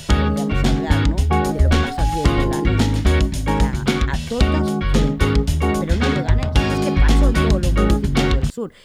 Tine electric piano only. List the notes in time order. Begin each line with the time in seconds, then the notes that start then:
0.09 D#3 G#3 C#4 G#4
0.63 D#3 G#3 C#4 F#4
0.89 D#3 G#3 C#4 D#4
1.16 C#4 G#4
1.30 D#3 G#3 C#4 F#4
1.43 D#5
1.58 C#4 F#4
1.70 D#3 G#3 C#4 F#4 F#5
1.85 C#4 G#4
1.98 G#5
2.24 D#3 G#3 C#4 F4
2.78 D#3 G#3 C#4 D#4
3.05 D#3 G#3 C#4 F#4
3.33 F#4
3.47 D#3 G#3 C#4 D#4
3.74 C#4 F#4
3.86 D#3 G#3 C#4 F#4
4.40 D#3 G#3 C#4 F#4
4.93 D#3 G#3 C#4 G#4
5.20 D#3 G#3 C#4 G#4
5.48 C#4 F4
5.62 D#3 G#3 C#4 F#4
5.89 C#4 F#4
6.02 D#3 G#3 C#4 G#4 F#5
6.15 C#4 D#4
6.28 D#5
6.55 D#3 G#3 C#4 F#4
7.08 D#3 G#3 C#4 F#4
7.35 D#3 G#3 C#4 F#4
7.63 C#4 F#4
7.77 D#3 G#3 C#4 G#4
8.04 C#4 F#4
8.16 D#3 G#3 C#4 F#4